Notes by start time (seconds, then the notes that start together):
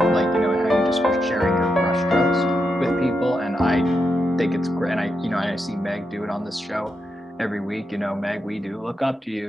0.01 A3 C4 F4 C5
0.34 A4
0.70 A3 C4 F4 D5
1.05 C5
1.40 F2 A#4
1.76 C#5
2.11 A#3 C#4 F4 F5
2.86 A#3 C#4 F4
3.60 F2 C3 A3 C4 F4 A4 F5